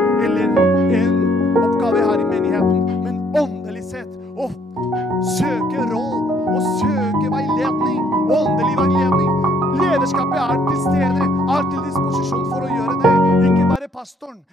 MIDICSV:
0, 0, Header, 1, 2, 480
1, 0, Start_track
1, 0, Key_signature, 6, "major"
1, 0, Tempo, 684932
1, 402, Time_signature, 3, 2, 24, 8
1, 1359, Tempo, 709220
1, 3279, Tempo, 675676
1, 5199, Tempo, 660066
1, 7119, Tempo, 730816
1, 9039, Tempo, 687285
1, 9537, End_track
2, 0, Start_track
2, 0, Title_t, "Upright piano"
2, 0, Program_c, 0, 0
2, 0, Control_c, 0, 64, 127
2, 0, Note_on_c, 0, 44, 52
2, 0, Note_on_c, 0, 56, 44
2, 0, Note_on_c, 0, 59, 45
2, 0, Note_on_c, 0, 61, 40
2, 0, Note_on_c, 0, 68, 84
2, 0, Note_on_c, 0, 70, 80
2, 0, Note_on_c, 0, 71, 81
2, 40, Note_off_c, 0, 59, 0
2, 40, Note_on_c, 0, 59, 44
2, 167, Note_on_c, 0, 63, 45
2, 234, Note_off_c, 0, 59, 0
2, 282, Note_on_c, 0, 59, 45
2, 358, Note_off_c, 0, 63, 0
2, 376, Note_off_c, 0, 44, 0
2, 393, Note_off_c, 0, 68, 0
2, 396, Note_on_c, 0, 73, 87
2, 402, Note_off_c, 0, 59, 0
2, 404, Note_on_c, 0, 42, 55
2, 416, Control_c, 0, 64, 0
2, 419, Note_off_c, 0, 56, 0
2, 421, Note_off_c, 0, 70, 0
2, 423, Note_off_c, 0, 61, 0
2, 423, Note_off_c, 0, 71, 0
2, 514, Control_c, 0, 64, 127
2, 517, Note_on_c, 0, 61, 48
2, 632, Note_on_c, 0, 58, 42
2, 705, Note_off_c, 0, 61, 0
2, 745, Note_on_c, 0, 61, 40
2, 822, Note_off_c, 0, 58, 0
2, 859, Note_on_c, 0, 58, 42
2, 939, Note_off_c, 0, 61, 0
2, 983, Note_on_c, 0, 61, 44
2, 1058, Note_off_c, 0, 58, 0
2, 1090, Note_on_c, 0, 70, 73
2, 1096, Note_on_c, 0, 58, 43
2, 1110, Note_off_c, 0, 73, 0
2, 1183, Note_off_c, 0, 61, 0
2, 1231, Note_on_c, 0, 61, 38
2, 1301, Note_off_c, 0, 58, 0
2, 1344, Note_on_c, 0, 68, 67
2, 1347, Note_off_c, 0, 70, 0
2, 1353, Note_on_c, 0, 63, 33
2, 1428, Note_off_c, 0, 61, 0
2, 1467, Note_on_c, 0, 61, 38
2, 1475, Note_off_c, 0, 63, 0
2, 1597, Note_on_c, 0, 66, 39
2, 1664, Note_off_c, 0, 61, 0
2, 1709, Note_on_c, 0, 61, 32
2, 1781, Note_off_c, 0, 42, 0
2, 1789, Note_off_c, 0, 66, 0
2, 1791, Note_on_c, 0, 42, 41
2, 1793, Note_off_c, 0, 61, 0
2, 1796, Note_on_c, 0, 58, 31
2, 1804, Note_on_c, 0, 61, 31
2, 1813, Note_on_c, 0, 66, 56
2, 1831, Note_off_c, 0, 68, 0
2, 1850, Control_c, 0, 64, 0
2, 1978, Control_c, 0, 64, 127
2, 3032, Note_off_c, 0, 66, 0
2, 3228, Note_off_c, 0, 42, 0
2, 3231, Note_off_c, 0, 58, 0
2, 3235, Note_off_c, 0, 61, 0
2, 3271, Note_on_c, 0, 82, 32
2, 3272, Note_on_c, 0, 47, 35
2, 3294, Control_c, 0, 64, 0
2, 3383, Note_on_c, 0, 78, 36
2, 3390, Control_c, 0, 64, 127
2, 3468, Note_off_c, 0, 82, 0
2, 3511, Note_on_c, 0, 54, 27
2, 3511, Note_on_c, 0, 82, 30
2, 3584, Note_off_c, 0, 78, 0
2, 3629, Note_on_c, 0, 78, 29
2, 3708, Note_off_c, 0, 82, 0
2, 3741, Note_on_c, 0, 82, 36
2, 3745, Note_on_c, 0, 63, 28
2, 3826, Note_off_c, 0, 78, 0
2, 3866, Note_on_c, 0, 83, 30
2, 3899, Note_off_c, 0, 54, 0
2, 3942, Note_off_c, 0, 82, 0
2, 3967, Note_off_c, 0, 63, 0
2, 3990, Note_on_c, 0, 58, 31
2, 3993, Note_off_c, 0, 83, 0
2, 3995, Note_on_c, 0, 82, 32
2, 4119, Note_on_c, 0, 80, 30
2, 4190, Note_off_c, 0, 82, 0
2, 4229, Note_on_c, 0, 63, 31
2, 4232, Note_on_c, 0, 82, 35
2, 4240, Note_off_c, 0, 80, 0
2, 4354, Note_on_c, 0, 75, 36
2, 4381, Note_off_c, 0, 58, 0
2, 4430, Note_off_c, 0, 82, 0
2, 4452, Note_off_c, 0, 63, 0
2, 4478, Note_on_c, 0, 54, 32
2, 4482, Note_on_c, 0, 78, 37
2, 4551, Note_off_c, 0, 75, 0
2, 4609, Note_on_c, 0, 82, 37
2, 4675, Note_off_c, 0, 78, 0
2, 4690, Note_off_c, 0, 47, 0
2, 4720, Note_off_c, 0, 54, 0
2, 4725, Note_on_c, 0, 44, 42
2, 4725, Note_on_c, 0, 83, 36
2, 4726, Note_off_c, 0, 82, 0
2, 4736, Control_c, 0, 64, 0
2, 4840, Note_on_c, 0, 80, 39
2, 4855, Control_c, 0, 64, 127
2, 4915, Note_off_c, 0, 83, 0
2, 4955, Note_on_c, 0, 51, 34
2, 4958, Note_on_c, 0, 83, 37
2, 5032, Note_off_c, 0, 80, 0
2, 5083, Note_on_c, 0, 80, 38
2, 5150, Note_off_c, 0, 83, 0
2, 5202, Note_on_c, 0, 63, 38
2, 5206, Note_on_c, 0, 83, 42
2, 5273, Note_off_c, 0, 80, 0
2, 5321, Note_on_c, 0, 85, 36
2, 5340, Note_off_c, 0, 51, 0
2, 5395, Note_off_c, 0, 83, 0
2, 5418, Note_off_c, 0, 63, 0
2, 5439, Note_on_c, 0, 83, 44
2, 5441, Note_off_c, 0, 85, 0
2, 5442, Note_on_c, 0, 59, 37
2, 5558, Note_on_c, 0, 82, 39
2, 5630, Note_off_c, 0, 83, 0
2, 5666, Note_on_c, 0, 83, 49
2, 5670, Note_on_c, 0, 63, 41
2, 5677, Note_off_c, 0, 82, 0
2, 5791, Note_on_c, 0, 75, 44
2, 5820, Note_off_c, 0, 59, 0
2, 5860, Note_off_c, 0, 83, 0
2, 5885, Note_off_c, 0, 63, 0
2, 5909, Note_on_c, 0, 51, 39
2, 5909, Note_on_c, 0, 80, 46
2, 5980, Note_off_c, 0, 75, 0
2, 6031, Note_on_c, 0, 83, 48
2, 6098, Note_off_c, 0, 80, 0
2, 6119, Note_off_c, 0, 44, 0
2, 6145, Note_off_c, 0, 51, 0
2, 6145, Note_on_c, 0, 85, 49
2, 6147, Note_off_c, 0, 83, 0
2, 6148, Note_on_c, 0, 42, 53
2, 6157, Control_c, 0, 64, 0
2, 6268, Note_on_c, 0, 82, 49
2, 6273, Control_c, 0, 64, 127
2, 6334, Note_off_c, 0, 85, 0
2, 6393, Note_on_c, 0, 85, 50
2, 6397, Note_on_c, 0, 49, 42
2, 6455, Note_off_c, 0, 82, 0
2, 6504, Note_on_c, 0, 82, 44
2, 6579, Note_off_c, 0, 85, 0
2, 6627, Note_on_c, 0, 85, 51
2, 6696, Note_off_c, 0, 82, 0
2, 6755, Note_on_c, 0, 87, 43
2, 6776, Note_off_c, 0, 49, 0
2, 6821, Note_off_c, 0, 85, 0
2, 6873, Note_off_c, 0, 87, 0
2, 6884, Note_on_c, 0, 85, 46
2, 6885, Note_on_c, 0, 61, 38
2, 7014, Note_on_c, 0, 83, 39
2, 7077, Note_off_c, 0, 85, 0
2, 7129, Note_off_c, 0, 83, 0
2, 7135, Note_on_c, 0, 85, 44
2, 7246, Note_on_c, 0, 78, 39
2, 7266, Note_off_c, 0, 61, 0
2, 7313, Note_off_c, 0, 85, 0
2, 7362, Note_on_c, 0, 49, 37
2, 7362, Note_on_c, 0, 82, 43
2, 7428, Note_off_c, 0, 78, 0
2, 7482, Note_on_c, 0, 85, 37
2, 7546, Note_off_c, 0, 82, 0
2, 7564, Note_off_c, 0, 42, 0
2, 7602, Note_on_c, 0, 42, 42
2, 7603, Note_on_c, 0, 78, 37
2, 7604, Control_c, 0, 64, 0
2, 7668, Note_off_c, 0, 85, 0
2, 7715, Note_on_c, 0, 82, 36
2, 7740, Note_off_c, 0, 49, 0
2, 7741, Control_c, 0, 64, 127
2, 7790, Note_off_c, 0, 78, 0
2, 7833, Note_on_c, 0, 85, 35
2, 7839, Note_on_c, 0, 61, 30
2, 7907, Note_off_c, 0, 82, 0
2, 7954, Note_on_c, 0, 82, 32
2, 8027, Note_off_c, 0, 85, 0
2, 8080, Note_on_c, 0, 85, 36
2, 8149, Note_off_c, 0, 82, 0
2, 8205, Note_on_c, 0, 87, 28
2, 8225, Note_off_c, 0, 61, 0
2, 8273, Note_off_c, 0, 85, 0
2, 8323, Note_off_c, 0, 87, 0
2, 8324, Note_on_c, 0, 49, 31
2, 8325, Note_on_c, 0, 85, 34
2, 8444, Note_on_c, 0, 83, 30
2, 8516, Note_off_c, 0, 85, 0
2, 8563, Note_off_c, 0, 83, 0
2, 8567, Note_on_c, 0, 85, 35
2, 8692, Note_on_c, 0, 78, 31
2, 8710, Note_off_c, 0, 49, 0
2, 8758, Note_off_c, 0, 85, 0
2, 8814, Note_on_c, 0, 82, 33
2, 8818, Note_on_c, 0, 61, 30
2, 8881, Note_off_c, 0, 78, 0
2, 8932, Note_on_c, 0, 85, 35
2, 8999, Note_off_c, 0, 82, 0
2, 9021, Note_off_c, 0, 42, 0
2, 9038, Note_on_c, 0, 30, 55
2, 9040, Note_on_c, 0, 70, 93
2, 9045, Note_off_c, 0, 85, 0
2, 9048, Note_off_c, 0, 61, 0
2, 9051, Note_on_c, 0, 42, 65
2, 9053, Control_c, 0, 64, 0
2, 9162, Control_c, 0, 64, 127
2, 9213, Note_on_c, 0, 54, 54
2, 9359, Note_on_c, 0, 58, 48
2, 9463, Note_off_c, 0, 54, 0
2, 9515, Note_on_c, 0, 63, 56
2, 9537, Note_off_c, 0, 30, 0
2, 9537, Note_off_c, 0, 42, 0
2, 9537, Note_off_c, 0, 58, 0
2, 9537, Note_off_c, 0, 63, 0
2, 9537, Note_off_c, 0, 70, 0
2, 9537, End_track
0, 0, End_of_file